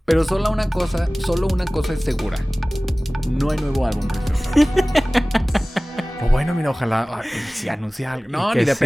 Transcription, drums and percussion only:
0.11 kick loud
0.11 closed hi-hat medium
0.20 tambourine soft
0.28 closed hi-hat medium
0.28 low woodblock medium
0.46 closed hi-hat medium
0.63 closed hi-hat soft
0.72 tambourine soft
0.72 low woodblock medium
0.80 snare loud
0.80 closed hi-hat medium
0.97 kick loud
0.97 closed hi-hat medium
1.15 closed hi-hat medium
1.24 tambourine soft
1.24 low woodblock medium
1.32 closed hi-hat medium
1.37 closed hi-hat medium
1.50 kick loud
1.50 closed hi-hat medium
1.58 tambourine soft
1.67 closed hi-hat medium
1.67 low woodblock medium
1.76 kick medium
1.84 snare medium
1.84 closed hi-hat medium
2.02 closed hi-hat soft
2.11 tambourine soft
2.19 snare loud
2.19 closed hi-hat medium
2.19 low woodblock medium
2.36 closed hi-hat medium
2.53 closed hi-hat medium
2.63 kick medium
2.63 low woodblock medium
2.71 closed hi-hat medium
2.71 tambourine soft
2.75 closed hi-hat medium
2.88 kick loud
2.88 closed hi-hat medium
2.97 tambourine soft
3.06 closed hi-hat medium
3.15 low woodblock medium
3.23 closed hi-hat medium
3.40 closed hi-hat soft
3.49 tambourine soft
3.58 snare loud
3.58 closed hi-hat medium
3.58 low woodblock medium
3.75 kick loud
3.75 closed hi-hat medium
3.92 closed hi-hat medium
4.01 tambourine soft
4.10 closed hi-hat medium
4.10 low woodblock medium
4.14 closed hi-hat medium
4.27 kick loud
4.27 closed hi-hat medium
4.36 tambourine soft
4.44 closed hi-hat medium
4.53 kick medium
4.53 low woodblock medium
4.62 snare medium
4.62 closed hi-hat medium
4.79 closed hi-hat soft
4.88 tambourine soft
4.96 snare loud
4.96 closed hi-hat medium
5.05 low woodblock medium
5.14 closed hi-hat medium
5.31 closed hi-hat medium
5.40 kick medium
5.48 kick loud
5.48 crash medium

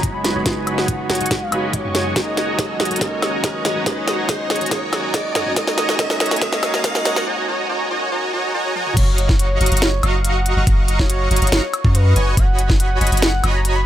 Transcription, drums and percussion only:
0.03 kick loud
0.03 closed hi-hat medium
0.24 snare medium
0.24 closed hi-hat medium
0.46 kick loud
0.46 snare medium
0.46 closed hi-hat medium
0.67 closed hi-hat medium
0.67 high woodblock medium
0.78 snare medium
0.88 kick loud
0.88 closed hi-hat medium
1.10 snare medium
1.10 closed hi-hat soft
1.15 closed hi-hat medium
1.21 closed hi-hat soft
1.26 closed hi-hat medium
1.31 kick loud
1.31 snare medium
1.31 closed hi-hat medium
1.52 closed hi-hat medium
1.52 high woodblock medium
1.73 kick loud
1.73 closed hi-hat medium
1.95 snare medium
1.95 closed hi-hat medium
2.16 kick loud
2.16 snare medium
2.16 closed hi-hat medium
2.37 snare medium
2.37 closed hi-hat medium
2.59 kick loud
2.59 snare medium
2.59 closed hi-hat medium
2.80 snare medium
2.80 closed hi-hat soft
2.85 closed hi-hat medium
2.91 closed hi-hat soft
2.96 closed hi-hat medium
3.01 kick loud
3.01 snare medium
3.01 closed hi-hat medium
3.22 snare medium
3.22 closed hi-hat medium
3.22 high woodblock medium
3.44 kick loud
3.44 snare medium
3.44 closed hi-hat medium
3.65 snare medium
3.65 closed hi-hat medium
3.86 kick loud
3.86 snare medium
3.86 closed hi-hat medium
4.08 snare medium
4.08 closed hi-hat medium
4.29 kick loud
4.29 snare medium
4.29 closed hi-hat medium
4.50 snare medium
4.50 closed hi-hat soft
4.56 closed hi-hat medium
4.61 closed hi-hat soft
4.66 closed hi-hat medium
4.71 kick loud
4.71 snare medium
4.71 closed hi-hat medium
4.93 snare medium
4.93 closed hi-hat medium
4.93 high woodblock medium
5.14 kick loud
5.14 snare medium
5.14 closed hi-hat medium
5.35 snare medium
5.35 closed hi-hat medium
5.56 kick medium
5.56 snare medium
5.56 closed hi-hat medium
5.67 snare medium
5.78 snare medium
5.78 closed hi-hat medium
5.89 snare medium
5.99 kick loud
5.99 snare medium
5.99 closed hi-hat medium
6.10 snare medium
6.20 snare loud
6.20 closed hi-hat soft
6.26 closed hi-hat medium
6.31 snare medium
6.31 closed hi-hat soft
6.36 closed hi-hat medium
6.42 kick loud
6.42 snare loud
6.42 closed hi-hat medium
6.53 snare medium
6.63 snare loud
6.63 closed hi-hat medium
6.63 high woodblock medium
6.74 snare medium
6.84 kick loud
6.84 snare loud
6.84 closed hi-hat medium
6.95 snare medium
7.05 snare loud
7.05 closed hi-hat medium
7.16 snare medium
8.76 high tom medium
8.87 mid tom medium
8.97 kick loud
8.97 closed hi-hat medium
8.97 crash loud
9.18 closed hi-hat medium
9.29 kick loud
9.29 snare soft
9.39 closed hi-hat medium
9.61 closed hi-hat medium
9.66 closed hi-hat medium
9.72 closed hi-hat medium
9.77 closed hi-hat medium
9.82 snare loud
9.82 closed hi-hat medium
10.03 closed hi-hat medium
10.03 high woodblock medium
10.25 closed hi-hat medium
10.46 closed hi-hat medium
10.67 kick loud
10.67 closed hi-hat medium
10.88 closed hi-hat medium
10.99 kick medium
10.99 snare soft
11.10 closed hi-hat medium
11.31 closed hi-hat medium
11.36 closed hi-hat medium
11.42 closed hi-hat medium
11.47 closed hi-hat medium
11.52 snare loud
11.52 closed hi-hat medium
11.74 closed hi-hat medium
11.74 high woodblock medium
11.85 kick loud
11.95 closed hi-hat medium
12.16 closed hi-hat medium
12.37 kick loud
12.37 closed hi-hat medium
12.59 closed hi-hat medium
12.70 kick loud
12.70 snare soft
12.80 closed hi-hat medium
13.01 closed hi-hat medium
13.07 closed hi-hat medium
13.12 closed hi-hat soft
13.17 closed hi-hat medium
13.22 snare loud
13.22 closed hi-hat medium
13.44 closed hi-hat medium
13.44 high woodblock medium
13.65 closed hi-hat medium

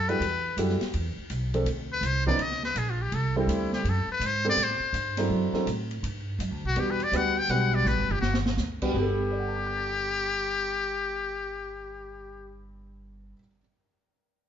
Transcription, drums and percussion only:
0.09 ride soft
0.22 ride medium
0.58 hi-hat pedal medium
0.58 ride medium
0.69 snare soft
0.81 snare soft
0.81 ride medium
0.94 ride medium
1.30 hi-hat pedal medium
1.30 ride medium
1.54 ride soft
1.66 ride medium
2.03 hi-hat pedal medium
2.03 ride medium
2.26 kick medium
2.39 ride medium
2.51 snare soft
2.63 snare soft
2.76 hi-hat pedal medium
2.76 ride medium
3.12 ride medium
3.49 hi-hat pedal medium
3.49 ride medium
3.73 snare soft
3.85 ride medium
4.21 hi-hat pedal soft
4.21 ride medium
4.58 ride medium
4.94 hi-hat pedal soft
4.94 ride medium
5.17 snare soft
5.17 ride medium
5.54 snare soft
5.67 hi-hat pedal medium
5.67 ride medium
5.91 ride soft
6.04 ride medium
6.40 hi-hat pedal medium
6.40 ride medium
6.76 ride medium
7.00 ride soft
7.13 hi-hat pedal medium
7.13 ride medium
7.49 ride medium
7.86 hi-hat pedal medium
7.86 mid tom soft
7.98 mid tom soft
8.11 mid tom medium
8.22 snare medium
8.34 snare medium
8.46 snare medium
8.57 snare medium
8.57 hi-hat pedal medium
8.82 kick medium
8.82 crash medium

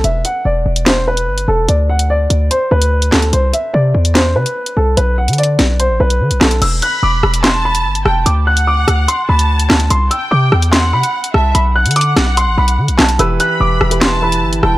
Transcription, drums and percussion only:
0.04 closed hi-hat medium
0.25 closed hi-hat medium
0.76 closed hi-hat medium
0.86 snare loud
0.86 clap medium
0.86 closed hi-hat medium
1.17 closed hi-hat medium
1.38 closed hi-hat medium
1.69 closed hi-hat medium
1.99 closed hi-hat medium
2.30 closed hi-hat medium
2.51 closed hi-hat medium
2.82 closed hi-hat medium
3.02 closed hi-hat medium
3.12 snare loud
3.12 clap loud
3.22 closed hi-hat medium
3.33 closed hi-hat medium
3.54 closed hi-hat medium
4.05 closed hi-hat medium
4.15 snare loud
4.15 clap loud
4.15 closed hi-hat medium
4.46 closed hi-hat medium
4.66 closed hi-hat medium
4.97 closed hi-hat medium
5.28 closed hi-hat medium
5.33 closed hi-hat medium
5.38 closed hi-hat medium
5.43 closed hi-hat medium
5.59 snare medium
5.59 closed hi-hat medium
5.80 closed hi-hat medium
6.10 closed hi-hat medium
6.31 closed hi-hat medium
6.41 snare loud
6.41 clap medium
6.51 closed hi-hat medium
6.62 closed hi-hat medium
6.62 crash loud
6.82 closed hi-hat medium
7.23 cross-stick loud
7.34 closed hi-hat medium
7.44 snare loud
7.44 clap loud
7.44 closed hi-hat medium
7.75 closed hi-hat medium
7.95 closed hi-hat medium
8.06 cross-stick loud
8.26 closed hi-hat medium
8.57 closed hi-hat medium
8.88 cross-stick loud
8.88 closed hi-hat medium
9.08 closed hi-hat medium
9.39 closed hi-hat medium
9.60 closed hi-hat medium
9.70 cross-stick loud
9.70 snare loud
9.70 clap medium
9.80 closed hi-hat medium
9.90 closed hi-hat medium
10.11 closed hi-hat medium
10.52 cross-stick loud
10.62 closed hi-hat medium
10.73 snare loud
10.73 clap medium
10.73 closed hi-hat medium
11.03 closed hi-hat medium
11.24 closed hi-hat medium
11.34 cross-stick loud
11.55 closed hi-hat medium
11.86 closed hi-hat medium
11.91 closed hi-hat medium
11.96 closed hi-hat medium
12.01 closed hi-hat medium
12.17 cross-stick loud
12.17 snare medium
12.17 closed hi-hat medium
12.37 closed hi-hat medium
12.68 closed hi-hat medium
12.88 closed hi-hat medium
12.99 cross-stick loud
12.99 snare loud
12.99 clap loud
13.09 closed hi-hat medium
13.19 closed hi-hat medium
13.40 closed hi-hat medium
13.81 cross-stick loud
13.91 closed hi-hat medium
14.01 snare loud
14.01 clap loud
14.01 closed hi-hat medium
14.32 closed hi-hat medium
14.53 closed hi-hat medium
14.63 cross-stick loud

